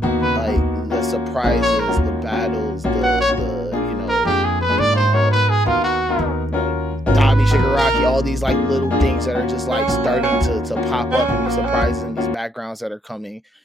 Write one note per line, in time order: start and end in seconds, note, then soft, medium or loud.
0.02 0.52 D#2 medium
0.02 0.34 A#3 loud
0.02 0.34 B3 medium
0.02 0.34 D#4 medium
0.02 0.34 F#4 loud
0.22 0.38 B4 medium
0.39 0.47 G#4 medium
0.46 0.78 A#3 medium
0.46 0.78 B3 medium
0.46 0.78 D#4 medium
0.46 0.78 F#4 medium
0.56 1.38 D#2 medium
0.90 1.28 A#3 medium
0.90 1.28 C#4 medium
0.90 1.28 F4 medium
0.90 1.28 F#4 loud
1.43 1.93 A#1 medium
1.43 1.74 A#3 loud
1.43 1.75 C#4 medium
1.43 1.75 F4 medium
1.43 1.75 G#4 loud
1.62 1.81 C#5 loud
1.79 1.97 A#4 medium
1.87 2.18 A#3 medium
1.87 2.19 C#4 medium
1.87 2.19 F4 medium
1.87 2.19 F#4 medium
1.96 2.79 D#2 loud
2.31 2.69 A#3 medium
2.31 2.69 C#4 medium
2.31 2.69 F4 medium
2.31 2.69 F#4 loud
2.84 3.34 A#1 medium
2.84 3.15 A#3 loud
2.84 3.15 C#4 medium
2.84 3.16 F4 medium
2.84 3.16 F#4 loud
3.03 3.19 F#5 medium
3.21 3.31 C#5 loud
3.28 3.59 A#3 medium
3.28 3.60 C#4 medium
3.28 3.60 F4 medium
3.28 3.60 F#4 medium
3.37 4.20 A#1 medium
3.72 4.09 A#3 medium
3.72 4.09 D4 medium
3.72 4.10 F4 medium
3.72 4.10 G#4 loud
4.08 4.25 A#4 medium
4.25 4.74 F2 medium
4.25 4.56 A#3 medium
4.25 4.56 D4 medium
4.25 4.56 F4 medium
4.25 4.46 G4 loud
4.25 4.57 G#4 medium
4.44 4.61 G#4 medium
4.61 4.81 B4 loud
4.69 5.00 A#3 medium
4.69 5.00 D4 medium
4.69 5.00 F4 medium
4.69 5.01 G#4 medium
4.78 5.60 G#2 medium
4.78 4.96 D5 loud
4.96 5.15 C5 medium
5.13 5.50 B3 medium
5.13 5.50 D#4 medium
5.13 5.51 F#4 medium
5.13 5.51 A#4 medium
5.13 5.31 C#5 medium
5.31 5.51 B4 medium
5.50 5.66 G#4 medium
5.65 6.15 D#2 medium
5.65 5.96 B3 medium
5.65 5.97 D#4 medium
5.65 5.83 F4 medium
5.65 5.97 F#4 medium
5.65 5.97 A#4 medium
5.84 6.33 F#4 medium
6.09 6.40 B3 medium
6.09 6.40 D#4 medium
6.09 6.41 F#4 medium
6.09 6.41 A#4 medium
6.19 7.01 D#2 loud
6.53 6.90 C#4 medium
6.53 6.90 F4 medium
6.53 6.91 F#4 medium
6.53 6.91 A#4 loud
7.06 7.56 G#1 medium
7.06 7.24 C#4 loud
7.06 7.24 F4 medium
7.06 7.24 F#4 medium
7.06 7.25 A#4 loud
7.25 7.74 B4 medium
7.50 7.81 B3 medium
7.50 7.81 D#4 medium
7.50 7.82 F#4 medium
7.50 7.82 A#4 medium
7.59 8.42 A#1 loud
7.77 8.10 A#4 loud
7.94 8.31 A#3 medium
7.94 8.31 D4 medium
7.94 8.32 F4 medium
7.94 8.32 G#4 medium
8.47 8.96 F2 medium
8.47 8.78 A#3 loud
8.47 8.78 D4 medium
8.47 8.78 F4 medium
8.47 8.79 G#4 loud
8.82 8.99 G#5 medium
8.90 9.22 A#3 loud
8.90 9.22 D4 medium
8.90 9.22 F4 medium
8.90 9.22 G#4 loud
9.00 9.82 D#2 loud
9.00 9.17 F5 medium
9.18 9.34 D5 medium
9.34 9.72 A#3 medium
9.34 9.72 C#4 medium
9.34 9.72 F4 medium
9.34 9.72 F#4 loud
9.71 10.08 C#4 medium
9.88 10.37 A#1 medium
9.88 10.19 A#3 medium
9.88 10.19 C#4 medium
9.88 10.19 F4 medium
9.88 10.19 F#4 medium
10.06 10.23 A#3 medium
10.23 10.40 C#4 medium
10.31 10.62 A#3 medium
10.31 10.63 C#4 medium
10.31 10.63 F4 medium
10.31 10.63 F#4 medium
10.41 11.23 D#2 medium
10.75 11.13 A#3 medium
10.75 11.13 C#4 medium
10.75 11.13 F4 medium
10.75 11.13 F#4 loud
11.11 11.48 C#4 medium
11.28 11.78 A#1 medium
11.28 11.59 A#3 medium
11.28 11.60 C#4 medium
11.28 11.60 F4 medium
11.28 11.60 F#4 medium
11.47 11.66 A#3 medium
11.65 11.82 C#4 medium
11.72 12.04 A#3 medium
11.72 12.04 C#4 medium
11.72 12.04 F4 medium
11.72 12.04 F#4 medium
11.81 12.34 D#2 medium
12.16 12.34 A#3 medium
12.16 12.34 C#4 medium
12.16 12.34 F4 medium
12.16 12.34 F#4 medium